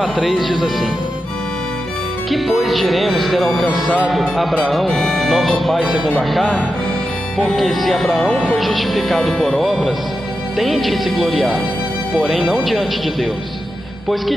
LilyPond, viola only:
\new Staff \with { instrumentName = "Viola" } { \time 3/4 \key g \major \tempo 4 = 95 a8 fis16 g16 a8 b16 c'16 d'4 | fis'2. | e'8 d'8 cis'4 d'4 | c'4 a4 b4 |
a16 c'16 d'16 e'16 d'4 c'4 | b2.~ | b2. | }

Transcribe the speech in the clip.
a 3 diz assim: que, pois, diremos ter alcançado Abraão, nosso pai segundo a carne? Porque se Abraão foi justificado por obras, tem de se gloriar, porém não diante de Deus. Pois que